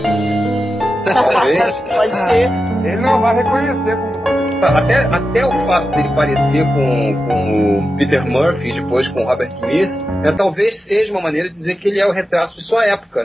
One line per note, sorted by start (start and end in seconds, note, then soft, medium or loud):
0.04 2.29 G#2 soft
0.04 0.79 F5 medium
0.45 1.03 B3 soft
0.80 1.41 G#4 soft
0.80 1.17 A5 medium
1.16 1.79 B4 soft
1.16 1.93 G#5 medium
1.55 2.17 C#5 soft
1.90 2.32 B4 soft
1.90 2.30 F5 medium
2.29 4.65 F#2 medium
2.29 3.07 F#5 medium
2.70 3.32 A3 soft
3.07 3.72 A4 soft
3.07 3.47 A5 medium
3.46 4.12 C#4 soft
3.46 4.27 G#5 medium
3.87 4.52 A4 soft
4.26 4.69 C#4 soft
4.26 4.68 C#5 medium
4.66 5.90 B1 medium
4.66 5.51 D5 medium
5.10 5.78 F#3 soft
5.51 5.91 D4 soft
5.51 5.91 B4 soft
5.51 5.94 G#5 medium
5.93 7.29 C#2 soft
5.93 6.37 F#5 medium
6.36 7.13 C#3 soft
6.36 7.31 F5 medium
6.84 7.28 C#4 soft
6.84 7.29 B4 soft
7.30 10.04 F#2 soft
7.30 9.62 F#5 medium
7.79 8.52 C#3 soft
8.26 8.99 A4 soft
8.71 9.44 C#4 soft
9.17 9.61 C#5 soft
9.63 10.09 C#4 soft
9.63 10.37 C#5 medium
10.08 10.37 F#2 medium